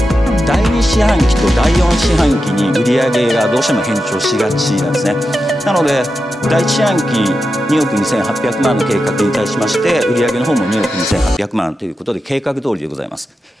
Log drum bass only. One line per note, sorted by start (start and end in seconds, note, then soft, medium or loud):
0.10 0.48 A1 loud
0.54 0.87 A1 loud
0.93 1.16 A1 loud
1.20 1.34 A1 loud
1.48 1.62 A1 loud
1.64 1.74 G#1 medium
1.75 1.89 G#1 loud
2.03 2.17 A1 medium
2.19 2.29 A1 medium
11.11 11.37 B1 loud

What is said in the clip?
第2四半期と第4四半期に売上がどうしても変調しがちなんですね。なので、第1四半期2億2800万の計画に対しまして、売上の方も2億2800万ということで計画通りでございます。